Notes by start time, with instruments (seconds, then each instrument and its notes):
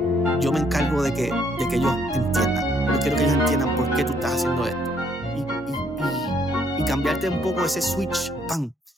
Already playing: french horn section F4
0.00 double bass section F2, cello section F3, bassoon A3, marimba F4
0.25 clarinet C4, viola section C4, violin section F5 A5, cor anglais F5, flute A5
0.51 double bass section C2, clarinet C4
0.78 viola section C4, clarinet C#4, violin section F5 F#5 A5, cor anglais F5, flute A5
1.04 double bass section A#1, cello section A#2, bassoon C#4, violin section F5
1.30 clarinet A#3, viola section A#3 C#4, french horn section A#3 C#4, violin section C#4 A#4 C#6, cor anglais F5, flute C#6
1.57 double bass section F1, cello section F2, bassoon F4, violin section C6
1.82 french horn section A#3 C#4, viola section A#3 C#4, clarinet A#3, violin section C#4 A#4 A#5, cor anglais F5, flute C#6
2.08 double bass section F#1, cello section F#2, bassoon D#4, violin section G#5
2.34 french horn section A#3 C#4, clarinet A#3, viola section A#3 C#4, violin section F#4 A#4 F#5, cor anglais C#5, flute F#6
2.60 double bass section C#2, cello section C#2, bassoon C#4
2.87 french horn section A#3 C#4, viola section A#3 C#4, clarinet A#3, violin section F#4 A#4 F5, cor anglais C#5, flute F#6
3.12 double bass section D#2, cello section D#2, viola section A#3 D#4, bassoon D#4, violin section F#4 A#4 D#5
3.39 french horn section A#3 F#4, clarinet A#3, cor anglais D#5, violin section C6, flute F#6
3.64 cello section D#2, double bass section D#2, viola section F#3 C4, violin section F#4 C5 A#5, bassoon F#4
3.90 clarinet C4, french horn section C4 F#4, cor anglais C5, violin section G#5, flute F#6
4.17 double bass section F1, cello section F2, viola section F3 C4, violin section F4 C5 A5, bassoon F4
4.43 french horn section C4 F4, clarinet C4, cor anglais C5, flute F6
4.71 cor anglais C5
4.96 french horn section C4 F4, clarinet C4, cor anglais A#4, violin section F#5, flute F6
5.22 double bass section A#1, cello section A#2, french horn section A#3 C#4, bassoon C#4, violin section F5
5.48 viola section F3 C#4, clarinet C#4, violin section F4 A#4 C#6, cor anglais A#4, flute F6
5.74 double bass section F1, cello section F2, bassoon D#4, violin section C6
6.01 viola section F3 C#4, clarinet C#4, violin section F4 A#4 A#5, cor anglais A#4, flute F6
6.27 double bass section F#1, cello section F#2, bassoon C#4, violin section G#5
6.51 viola section A#3 C#4, clarinet F#4, violin section F#4 A#4 F#5, cor anglais A#4, flute C#6
6.79 double bass section C#2, cello section C#2, bassoon D#4
7.04 viola section A#3 C#4, bassoon C#4, clarinet F#4, violin section F#4 A#4 F5, cor anglais A#4, flute C#6
7.30 double bass section D#2, cello section D#2, french horn section A#3 F#4, bassoon C4, violin section D#5
7.57 viola section A#3 D#4, clarinet F#4, violin section F#4 A#4 C6, cor anglais A#4, flute D#6
7.83 double bass section F1, cello section F2, french horn section C4 F4, violin section A#5
8.10 viola section F3 C4, clarinet F4, violin section F4 C5 A5, cor anglais C5, flute F6
8.36 double bass section A#1, cello section A#2, bassoon A#3, french horn section C#4, violin section A#5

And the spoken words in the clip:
yo me encargo de que, de que ellos entiendan. Yo quiero que ellos entiendan por qué tú estás haciendo esto. Y, y, y, y cambiarte un poco ese switch, ¡pam!